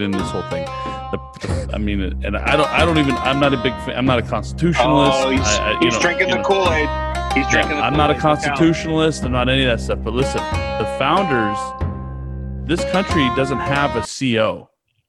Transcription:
Already playing: A#3
0.13 F4
0.19 C2 D#4, frame drum
0.51 C#4
0.66 C4
0.86 frame drum
1.48 C2, darbuka dum, frame drum
1.81 darbuka ka
1.97 darbuka ka
2.46 C#4 C#5, frame drum
2.62 D#4 D#5
2.77 D#2 F4 F5, frame drum, darbuka dum
2.88 F4
2.95 F4
3.03 F4
3.10 F4
3.17 F4
3.25 F4
3.33 F4
3.42 D#4 D#5, darbuka tek, frame drum
3.51 C#5
3.57 D#5
3.75 darbuka ka
4.06 C2, darbuka dum, frame drum
4.55 darbuka ka
5.03 C#4 C#5, darbuka tek, frame drum
5.20 D#4 D#5
5.35 C2 F4 F5, darbuka dum, frame drum
5.84 D#5
6.00 C#4 C#5, darbuka tek, frame drum
6.33 darbuka ka
6.48 C4 C5
6.64 C2 D#4 D#5, darbuka dum, frame drum
7.12 F4 F5
7.30 G4 G5
7.62 G4 G5, frame drum
7.94 D#2, darbuka dum, frame drum
8.59 D#5, darbuka tek, frame drum
8.91 darbuka ka
9.22 C2, darbuka dum, frame drum
9.55 darbuka ka
9.71 darbuka ka
9.87 darbuka ka
10.19 C#4 C#5, darbuka tek, frame drum
10.36 D#4 D#5, darbuka ka
10.52 C2 C#4 C#5, frame drum, darbuka dum
10.69 darbuka ka
11.00 C#5
11.16 C4 C5, darbuka tek, frame drum
11.49 darbuka ka
11.79 C2, frame drum, darbuka dum
12.14 darbuka ka
12.29 darbuka ka
12.77 C#4 C#5, darbuka tek, frame drum
12.93 D#4 D#5
13.09 D#2 F4 F5, frame drum, darbuka dum
13.54 F5 G5
13.66 C#4
13.73 D#4 D#5, darbuka tek, frame drum

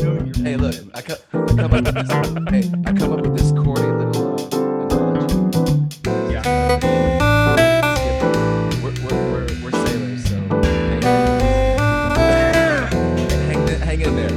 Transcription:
Already playing: D3 E3 A3 D4 G4 B4
0.19 C3
0.34 B2, closed hi-hat
0.59 E2
0.72 closed hi-hat
0.96 closed hi-hat
1.09 closed hi-hat
1.34 E3 A3 D4 G4 A#4
1.48 A#2, closed hi-hat
1.71 B2
1.85 C3, closed hi-hat
2.09 D3 E3 A3 D4 G4 A#4, closed hi-hat
2.23 E3, closed hi-hat
2.49 G3
2.62 F3, closed hi-hat
2.86 G3
2.99 D3 E3 G3 C4 F4 A4, closed hi-hat
3.24 C#3
3.38 D3, closed hi-hat
3.64 B2
3.75 A#2 E3 D4 G4 A4 A#4, closed hi-hat
4.13 D3 G3 C4 F4 A4, closed hi-hat
4.38 closed hi-hat
4.51 D3 G3 C4 F4 A4, closed hi-hat
4.90 E3 B3 C4 D4 G#4, closed hi-hat
5.15 D3
5.29 F#3, closed hi-hat
5.52 E3 B3 C4 D4 B4, closed hi-hat
5.66 D3, closed hi-hat
5.91 closed hi-hat
6.04 A2 F#3 B3 E4 A4 C5, ride
6.30 kick
6.43 D2 B3, hi-hat pedal, ride
6.69 B3
6.81 E2 E3 A3 C4 D4 G4 B4, ride
7.06 kick
7.20 A1 D4, ride
7.46 D3 G3 C4 F#4 A4
7.57 B1 E4, hi-hat pedal, ride
7.82 D4
7.96 C2 C4, hi-hat pedal, ride
8.20 E3 A3 D4 G4 B4, ride
8.34 A1, ride
8.71 B1, hi-hat pedal, ride
8.96 ride
9.09 C2 F#3 B3 E4 A4 C5, ride
9.35 kick
9.48 E2, ride
9.72 E3 A3 D4 G4 B4, snare
9.86 B2, hi-hat pedal, ride
10.24 G2, hi-hat pedal, mid tom
10.38 mid tom
10.50 E3 A3 D4 G4 B4, mid tom
10.63 E2, kick, snare, crash
10.88 kick
11.02 B1 G3 B3 F#4 B4 D5, hi-hat pedal, ride
11.26 kick, ride
11.40 G1 C4, ride
11.73 C4
11.78 A1 D4, ride
11.90 G1
12.03 E1
12.10 D4
12.15 B1 D3 G3 C4 E4 F#4 A4, ride
12.53 C2 E4, hi-hat pedal, ride
12.78 ride
12.91 E2 B2 F#3 E4 A4 C5, ride
13.16 snare
13.29 D2, hi-hat pedal, ride
13.54 E3 A3 D4 G4 B4, ride
13.66 C2, ride
14.04 E2 E3 A3 D4 G4 B4, ride
14.29 ride

